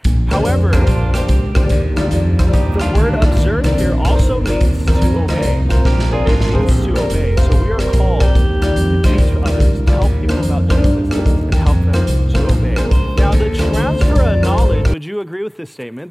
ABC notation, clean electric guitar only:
X:1
M:4/4
L:1/8
Q:"Swing" 1/4=145
K:Bb
V:1 name="Clean electric guitar"
z3 [B,D] [DF] G3 | z4 [EG] [DF] [B,D]2 | z8 | z4 [GB] [F_A] [DF]2 |
z8 | z8 | z8 | z8 |
z8 |]